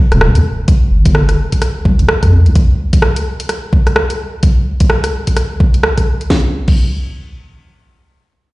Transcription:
0.12 D#1, cross-stick, closed hi-hat
0.21 cross-stick
0.35 D#2, closed hi-hat
0.68 kick, closed hi-hat
0.91 G1
1.05 kick, closed hi-hat
1.15 cross-stick
1.29 cross-stick, closed hi-hat
1.52 kick, closed hi-hat
1.62 cross-stick, closed hi-hat
1.85 C2, kick
1.99 A#1, closed hi-hat
2.08 cross-stick
2.23 F2, kick, cross-stick, closed hi-hat
2.46 C2, closed hi-hat
2.55 kick, closed hi-hat
2.93 kick, closed hi-hat
3.02 cross-stick
3.16 closed hi-hat
3.40 closed hi-hat
3.49 cross-stick, closed hi-hat
3.73 kick
3.87 cross-stick, closed hi-hat
3.96 cross-stick
4.10 closed hi-hat
4.43 kick, closed hi-hat
4.80 kick, closed hi-hat
4.90 cross-stick
5.04 cross-stick, closed hi-hat
5.27 kick, closed hi-hat
5.37 cross-stick, closed hi-hat
5.60 kick
5.74 closed hi-hat
5.83 cross-stick
5.98 kick, cross-stick, closed hi-hat
6.21 closed hi-hat
6.30 kick, snare
6.68 kick, crash

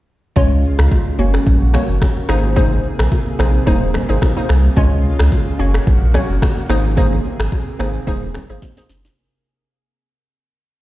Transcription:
0.36 C#2 C#3 G#3 C#4 F4 C#5, kick, low conga, shaker
0.64 shaker
0.79 C#2, finger snap, cross-stick, shaker
0.91 kick, high bongo, shaker
1.19 F#1 A#3 C#4 F#4 C#5, shaker
1.34 finger snap, cross-stick, shaker
1.46 A#1, kick, low conga, shaker
1.74 A#3 C#4 F#4 C#5, finger snap, cross-stick, low bongo, low conga, shaker
1.89 F#1, shaker
2.01 finger snap, kick, cross-stick, high bongo, low bongo, shaker
2.29 G#1 C3 A#3 D#4 G#4 C5, finger snap, cross-stick, shaker
2.43 high bongo, shaker
2.56 A#3 D#4 G#4 C5, kick, low conga, shaker
2.84 shaker
2.99 A#1, finger snap, cross-stick, shaker
3.11 kick, high bongo, shaker
3.39 A#1 A#3 D#4 G#4 C5, finger snap, cross-stick, shaker
3.54 shaker
3.67 D#1 A#3 D#4 G#4 C5, kick, low conga, shaker
3.94 finger snap, cross-stick, low bongo, low conga, shaker
4.09 G#1 A#3 D#4 G#4 C5, shaker
4.21 finger snap, kick, cross-stick, high bongo, low bongo, shaker
4.37 A#3 D#4 G#4 C5
4.49 C2, finger snap, cross-stick, shaker
4.64 high bongo, shaker
4.76 C#2 C#3 G#3 C#4 F4 C#5, kick, low conga, shaker
5.04 shaker
5.19 C#2, finger snap, cross-stick, shaker
5.32 kick, high bongo, shaker
5.59 F#1 A#3 C#4 F#4 C#5, shaker
5.74 finger snap, cross-stick, shaker
5.87 A#1, kick, low conga, shaker
6.14 A#3 C#4 F#4 C#5, finger snap, cross-stick, low bongo, low conga, shaker
6.30 F#1, shaker
6.42 finger snap, kick, cross-stick, high bongo, low bongo, shaker
6.69 G#1 C3 A#3 D#4 G#4 C5, finger snap, cross-stick, shaker
6.84 high bongo, shaker
6.97 A#3 D#4 G#4 C5, kick, low conga, shaker
7.13 low bongo
7.24 low bongo, shaker
7.40 G#1, finger snap, cross-stick, shaker
7.52 kick, high bongo, shaker
7.79 G#1 A#3 D#4 G#4 C5, finger snap, cross-stick, shaker
7.95 shaker
8.07 D#1 A#3 D#4 G#4 C5, kick, low conga, shaker
8.34 finger snap, cross-stick, low bongo, low conga, shaker
8.49 G#1 A#3 D#4 G#4 C5, shaker
8.62 kick, snare, high bongo, low bongo, shaker
8.77 A#3 D#4 G#4 C5, snare
8.89 F#1, snare, shaker
9.04 snare, high bongo, shaker

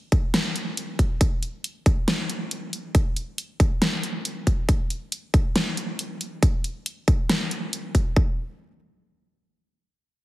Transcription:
0.12 kick, closed hi-hat
0.34 snare, closed hi-hat
0.56 closed hi-hat
0.77 closed hi-hat
0.99 kick, closed hi-hat
1.21 kick, closed hi-hat
1.43 closed hi-hat
1.64 closed hi-hat
1.86 kick, closed hi-hat
2.08 snare, closed hi-hat
2.30 closed hi-hat
2.51 closed hi-hat
2.73 closed hi-hat
2.95 kick, closed hi-hat
3.16 closed hi-hat
3.38 closed hi-hat
3.60 kick, closed hi-hat
3.82 snare, closed hi-hat
4.03 closed hi-hat
4.25 closed hi-hat
4.47 kick, closed hi-hat
4.69 kick, closed hi-hat
4.90 closed hi-hat
5.12 closed hi-hat
5.34 kick, closed hi-hat
5.56 snare, closed hi-hat
5.77 closed hi-hat
5.99 closed hi-hat
6.21 closed hi-hat
6.43 kick, closed hi-hat
6.64 closed hi-hat
6.86 closed hi-hat
7.08 kick, closed hi-hat
7.30 snare, closed hi-hat
7.51 closed hi-hat
7.73 closed hi-hat
7.95 kick, closed hi-hat
8.16 kick

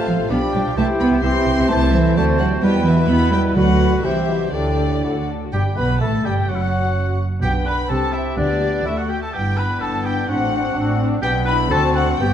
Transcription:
Already playing: C3 F4 A4 C5 F5
0.08 A1 F3 C5 F5
0.20 A1 F5
0.30 B1 F3 B3 D4 G4 D5 F5 G5 B5
0.53 B1 G3 D5 G5
0.66 B1 F5
0.77 C2 E3 A3 E4 G4 C5 E5 G5 A5
1.00 C2 B3 C5 B5
1.12 C2 E5
1.23 C2 E3 C4 E4 G4 C5 E5 G5 C6
1.46 C2 C5
1.58 C2 E5
1.70 C2 E3 A3 C4 E4 A4 C5 A5
1.82 E5
1.93 E3 C5 E5
2.06 E5
2.16 D2 D3 A3 F#4 C5 D5 A5
2.30 C5
2.39 C3 F#3 D5 F#5
2.52 C5
2.63 E2 B2 G3 B3 E4 G4 B4 G5 B5
2.75 B4
2.87 E3 G4 E5
2.98 B4
3.09 E2 B2 B3 E4 G4 B4 B5
3.21 B4
3.32 G3 G4 G5
3.43 B4
3.56 D2 D3 F#3 F#4 B4 D5 F#5 B5
3.68 B4
3.80 D5
3.92 B4
4.04 C2 C3 E3 E4 G4 C5 E5 G5
4.17 G4
4.29 B2 E4
4.42 G4
4.54 D2 A2 D3 D4 G4 A4 D5 G5
4.68 G4
4.81 A4
4.93 G4
5.04 D2 A2 F#4 A4 D5 F#5
5.18 F#4
5.30 A4
5.44 F#4
5.53 G1 G2 G3 G4 G5
5.76 B1 B2 B3 B4 B5
6.00 A1 A2 A3 A4 A5
6.25 G1 G2 G3 G4 G5
6.48 F#1 F#2 F#3 F#4 F#5
6.55 E4
6.62 F#4
7.42 B1 B2 B3 D4 G4 B4 G5
7.66 D4 B4 B5
7.89 C2 C3 C4 G4 A4 A5
8.13 C4 E4 G4 E5
8.37 D2 D3 B3 D4 D5
8.62 B3 G4
8.85 D2 D3 A3 E4 F#4 E5
8.97 F#4 F#5
9.08 A3 F#4 G4 G5
9.22 A4 A5
9.33 G1 G2 B3 D4 E4 G4 G5
9.57 B3 D4 B4 B5
9.81 G1 G2 A4 A5
10.05 B3 D4 G4 G5
10.28 A1 A2 C4 D4 F#4 F#5
10.52 C4 D4
10.76 A1 A2 C4 D4
10.99 C4 D4
11.22 B1 B2 B3 D4 G4 G5
11.45 E4 B4 B5
11.71 D2 D3 C4 F#4 A4 A5
11.95 F#4 F#5
12.20 G1 G2 B3 G4 G5

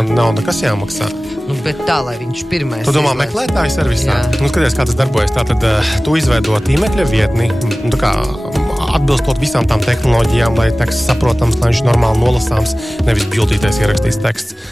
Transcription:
0.08 E3 G#3 C#4 G#4
0.13 D#5
0.32 F#4
0.53 E4
0.95 D#4
1.27 E4
1.37 F#4
1.58 G#4
1.79 G#4
2.00 F#4
2.22 E4
2.64 D#4
2.96 E4
3.06 F#4
3.27 G#4
3.46 C#2 E3 G#3 C#4 G#4 C#5, kick, closed hi-hat
3.51 D#5
3.70 F#4, closed hi-hat
3.81 C#2, kick
3.91 E4
4.12 D#5, cross-stick
4.23 closed hi-hat
4.33 D#4, snare
4.54 C#2, closed hi-hat
4.65 E4
4.75 F#4, closed hi-hat
4.86 closed hi-hat
4.96 C#3 G#4 E5
5.17 C#2 G#4 F#5, kick, closed hi-hat
5.39 F#4, closed hi-hat
5.50 C#2, kick
5.60 E4
5.71 cross-stick
5.81 C#2 E5, cross-stick
5.92 closed hi-hat
6.02 D#4
6.22 C#2 E3 G#3 C#4 E4, kick
6.34 E4
6.44 F#4, snare, closed hi-hat
6.55 cross-stick, closed hi-hat
6.65 C#2 G#4, kick, closed hi-hat
6.77 snare, closed hi-hat
6.82 F#3, closed hi-hat
6.86 F#1 G#3 C#4 F#4 G#4 C#5, kick, closed hi-hat
6.92 closed hi-hat
7.08 F#4, closed hi-hat
7.19 F#2, kick
7.29 E4
7.50 D#5, cross-stick
7.61 closed hi-hat
7.71 D#4, snare
7.92 F#1, closed hi-hat
8.03 E4
8.13 F#4, closed hi-hat
8.24 G#1, closed hi-hat
8.34 G#4 E5
8.55 F#1 G#4 F#5, kick, closed hi-hat
8.77 C#2 F#4, closed hi-hat
8.88 F#1, kick
8.98 E4
9.18 F#1 E5, cross-stick
9.30 closed hi-hat
9.40 D#4
9.61 F#2 D#5, kick
9.72 E4
9.82 F#4, snare, closed hi-hat
9.93 C#2, cross-stick, closed hi-hat
10.03 F#1 G#4 C#5, kick, closed hi-hat
10.14 closed hi-hat
10.19 E3, closed hi-hat
10.24 C#2 G#3 C#4 G#4 C#5 D#5, kick, closed hi-hat
10.30 closed hi-hat
10.45 F#4, closed hi-hat
10.57 C#2, kick
10.67 E4
10.88 D#5, cross-stick
10.99 closed hi-hat
11.09 D#4, snare
11.30 C#2, closed hi-hat
11.41 E4
11.51 F#4, closed hi-hat
11.62 closed hi-hat
11.72 C#3 G#4 E5
11.93 C#2 G#4 F#5, kick, closed hi-hat
12.15 F#4, closed hi-hat
12.26 C#2, kick
12.36 E4
12.47 cross-stick
12.57 C#2 E5, cross-stick
12.68 closed hi-hat
12.78 D#4
12.99 C#2, kick
13.11 E4
13.20 F#4, snare, closed hi-hat
13.31 cross-stick, closed hi-hat
13.41 C#2 G#4, kick, closed hi-hat
13.53 snare, closed hi-hat
13.58 C3 G#3, closed hi-hat
13.62 G#1 C4 G#4 C5, kick, closed hi-hat
13.68 closed hi-hat
13.83 F#4, closed hi-hat
13.95 G#2, kick
14.04 E4

